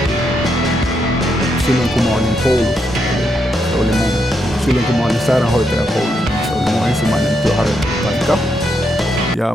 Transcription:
<<
  \new Staff \with { instrumentName = "Lead electric guitar" } { \time 4/4 \key e \mixolydian \tempo 4 = 154 d''4 e''2~ e''8 r8 | b'8 d''8 cis''4 b'8 d''8 e''8 e''8 | d''4 cis''4 b'4 r4 | a'8 d''4. cis''8 b'8 d''16 e''8. |
fis''8 fis''4 e''8 d''4. r8 | b'8 d''8 cis''4 b'8 d''8 e''8 e''8 | }
  \new Staff \with { instrumentName = "Distorted electric guitar" } { \clef bass \time 4/4 \key e \mixolydian <e, b, e>4. <e, b, e>2~ <e, b, e>8 | <e, b, e>8 r2. <b, fis b>8 | r1 | <d a d'>8 r2. r8 |
<d a d'>8 r2. r8 | <e, b, e>8 r2. <b, fis b>8 | }
  \new Staff \with { instrumentName = "Overdriven electric guitar" } { \clef bass \time 4/4 \key e \mixolydian <e, b, e>2.~ <e, b, e>8 <e, b, e>8 | <e, b, e>8 r2. <b, fis b>8 | r1 | <d a d'>8 r2. r8 |
<d a d'>8 r2. r8 | <e, b, e>8 r2. <b, fis b>8 | }
  \new Staff \with { instrumentName = "Picked electric bass" } { \clef bass \time 4/4 \key e \mixolydian e,,8 e,,8 e,,8 e,,8 e,8 e,,8 e,,8 e,,8 | e,,8 e,,8 e,,4 e,,4 b,,8 b,,8 | b,,8 b,,8 e,8 b,,8 b,,8 b,,8 fis,,8 cis,8 | d,8 d,8 d,4 d,4 a,4 |
d,8 d,8 fis,8 d,8 d,8 d,8 a,,8 d,8 | e,,8 e,,8 e,,4 e,,4 b,,8 b,,8 | }
  \new DrumStaff \with { instrumentName = "Drums" } \drummode { \time 4/4 <bd sn>4 sn8 sn8 <bd sn>4 sn8 sn8 | <cymc bd>4 <hho sn>4 hho4 <hho sn>8 cymc8 | r4 <hho sn>4 hho4 <hho sn>4 | <cymc bd>4 <hho sn>4 hho4 <hho sn>4 |
<hho bd>4 <hho sn>4 hho4 sn8 sn8 | <cymc bd>4 <hho sn>4 hho4 <hho sn>4 | }
>>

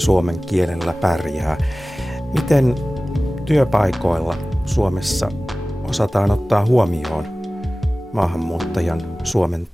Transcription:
<<
  \new Staff \with { instrumentName = "Ambient pad" } { \time 4/4 \key b \minor \tempo 4 = 77 <cis'' a''>1~ | <cis'' a''>2.~ <cis'' a''>8 <a' fis''>8~ | <a' fis''>1 | }
  \new Staff \with { instrumentName = "FM electric piano" } { \time 4/4 \key b \minor <d b cis' a'>2. <d b cis' a'>4 | <d b cis' a'>2~ <d b cis' a'>8 <d b cis' a'>4 r8 | <g d' fis' a'>2. <g d' fis' a'>4 | }
  \new Staff \with { instrumentName = "Fingered electric bass" } { \clef bass \time 4/4 \key b \minor r2 r8 b,,4~ b,,16 fis,,16 | b,,4. fis,,4. fis,,8 e,16 r16 | r2 r8 e,4~ e,16 e,,16 | }
  \new DrumStaff \with { instrumentName = "Drums" } \drummode { \time 4/4 <hh bd>8 hh16 hh16 <hc hh>16 hh16 hh16 <hh bd>16 <hh bd>8 hh16 hh16 <hc hh>16 hh16 hh16 hh16 | <hh bd>8 hh16 hh16 <hc hh>16 hh16 <hc hh>16 <hh bd>16 <hh bd>8 <hh bd>16 hh16 <hc hh>16 hh16 hh16 hh16 | <hh bd>8 hh16 hh16 <hc hh>16 hh16 hh16 <hh bd>16 <hh bd>8 hh16 hh16 <hc hh>16 hh16 hh16 hh16 | }
>>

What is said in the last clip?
suomen kielellä pärjää. Miten työpaikoilla Suomessa osataan ottaa huomioon maahanmuuttajan Suomen